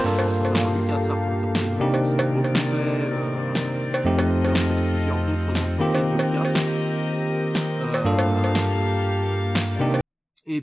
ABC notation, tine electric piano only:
X:1
M:4/4
L:1/8
Q:"Swing 16ths" 1/4=120
K:Gm
V:1 name="Tine electric piano"
[G,,B,DFA]6- [G,,B,DFA] [C,B,DEG]- | [C,B,DEG]8 | [F,,A,CEG]6- [F,,A,CEG] [E,B,CFG]- | [E,B,CFG]8 |
[G,,B,DFA]6- [G,,B,DFA] [C,B,DEG] |]